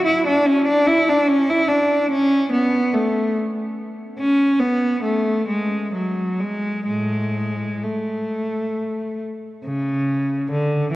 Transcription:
0.05 E4
0.27 D4
0.46 C#4
0.67 D4
0.87 E4
1.09 D4
1.27 C#4
1.50 E4
1.69 D4
2.10 C#4
2.52 B3
2.94 A3
4.19 C#4
4.60 B3
5.03 A3
5.48 G#3
5.94 F#3
6.40 G#3
6.87 A2 G#3
7.84 A3
9.66 C#3
10.50 D3

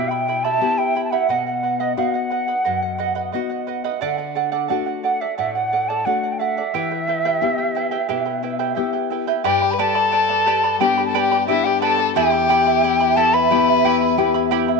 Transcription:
Already playing: B2 E4 G4 E5 G5
0.10 E4 E5 G5 B5
0.28 E4 E5 G5 B5
0.44 E4 G4 E5 G5 A5 B5
0.61 B3 E4 G4 E5 G5 B5
0.78 E4 E5 G5 B5
0.95 E4 E5 G5 B5
1.04 A5
1.11 E4 G4 E5 F#5 G5 B5
1.29 B2 B4 D#5 F#5
1.46 D#5 F#5
1.63 B4 D#5 F#5
1.80 B4 D#5 F#5
1.97 B3 D#4 F#4 B4 D#5 F5 F#5
2.14 D#5 F#5
2.30 B4 D#5 F#5
2.48 B4 D#5 F#5
2.65 F#2 B4 D#5 F#5
2.82 D#5 F#5
2.98 B4 D#5 F#5
3.15 B4 D#5 F#5
3.32 B3 D#4 F#4 B4 D#5 F#5
3.50 D#5 F#5
3.67 B4 D#5 F#5
3.84 B4 D#5 F#5
4.01 D3 A4 D5 F#5
4.18 D5 F#5
4.35 A4 D5 F#5
4.52 A4 D5 F#5
4.68 A3 D4 F#4 A4 D5 F#5
4.86 D5 F#5
5.03 A4 D5 F#5
5.21 A4 D5 E5 F#5
5.38 A2 A4 D5 E5 F#5
5.55 D5 F#5
5.72 A4 D5 F#5
5.89 A4 D5 F#5 A5
6.05 A3 D4 F#4 A4 D5 F#5
6.23 D5 F#5
6.32 G5
6.39 A4 D5 E5 F#5
6.57 A4 D5 F#5
6.74 E3 E4 G4 B4 E5 G5
6.91 E4 B4 G5
7.07 E4 B4 E5 G5
7.25 E4 G4 B4 E5 G5
7.41 B3 E4 G4 B4 E5 G5
7.58 E4 B4 G5
7.75 E4 B4 E5 G5
7.91 E4 G4 B4 E5 G5
8.09 B2 E4 G4 B4 E5 G5
8.25 E4 B4 G5
8.43 E4 B4 E5 G5
8.59 E4 G4 B4 E5 G5
8.75 B3 E4 G4 B4 E5 G5
8.93 E4 B4 G5
9.10 E4 B4 E5 G5
9.27 E4 G4 B4 E5 G5
9.44 G2 G4 B4 D5 G5 B5
9.62 B4 D5 B5
9.71 B4 B5
9.79 G4 A4 B4 D5 G5 A5 B5
9.95 B4 D5 B5
10.12 B4 D5 G5 B5
10.29 B4 D5 B5
10.46 G4 B4 D5 G5 B5
10.64 B4 D5 B5
10.80 B3 D4 G4 B4 D5 G5 B5
10.97 B4 D5 B5
11.06 A4 A5
11.14 G4 B4 D5 G5 A5 B5
11.19 G5
11.31 B4 D5 B5
11.47 B3 D4 E4 G4 B4 D5 E5 G5 B5
11.64 G4 B4 D5 G5 B5
11.82 G4 A4 B4 D5 G5 A5 B5
11.98 B4 D5 B5
12.15 E2 E4 G4 E5 G5 B5
12.32 E4 E5 B5
12.49 E4 G4 E5 G5 B5
12.66 E4 E5 B5
12.83 E4 E5 G5 B5
13.00 E4 E5 B5
13.16 E4 G4 A4 E5 G5 A5 B5
13.34 E4 B4 E5 B5
13.51 B3 E4 G4 E5 G5 B5
13.68 E4 E5 B5
13.84 E4 G4 E5 G5 B5
14.02 E4 E5 B5
14.18 B3 E4 G4 E5 G5 B5
14.34 E4 E5 B5
14.51 E4 G4 E5 G5 B5
14.68 E4 E5 B5

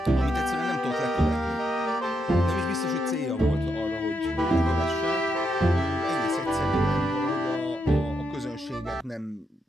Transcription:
Already playing: G4 D5
0.06 C2 C3 E3 G3 B3 D4 E4
0.20 E5
0.34 G5
0.62 G5
0.90 G4 A#4 D#5
1.18 D#2 D#3 G3 A#3 D4 G4
1.31 F5
1.59 D#5
1.86 D5
2.01 G4 A4 C5
2.28 F2 F3 G3 C4 F4
3.39 D2 D3 A3 D4 E4
4.23 D2 A4
4.38 E4 G4 B4
4.49 E2 C3 E3 G3 C4 E4 G4
4.66 C5
4.80 E5
5.07 E5
5.35 G4 A4 C5
5.61 F2 F3 G3 C4 E4 F4
5.76 E5
6.04 D5
6.32 C5
6.45 F1 D4 G4 B4
6.72 G1 B2 D3 G3 B3 D4 G4
7.29 E4
7.86 D2 B2 D3 G3 B3 D4 G4
8.72 A#1 D5
8.85 G4 A4 E5

